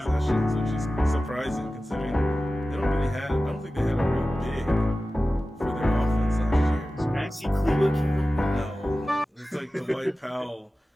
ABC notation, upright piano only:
X:1
M:4/4
L:1/8
Q:1/4=130
K:G
V:1 name="Upright piano" clef=bass
[D,,D,F,A,F] [A,,,A,,D,F,A,F]3 [D,,D,F,A,F] z [A,,,A,,D,F,A,F] z | [G,,,G,,D,G,B,G] [D,,D,G,B,G]3 [G,,,G,,D,G,B,G] z [D,,D,G,B,G] z | [A,,,A,,E,A,^CG] [E,,,E,,E,A,CG]3 [A,,,A,,E,A,CG] z [E,,,E,,E,A,CG] z | [D,,D,E,A,DF] [A,,,A,,E,A,DF]3 [D,,D,E,A,DF] z [A,,,A,,E,A,DF] z |
[G,,,G,,D,G,B,G] [D,,D,G,B,G]3 [G,,,G,,D,G,B,G] z [D,,D,G,B,G] z |]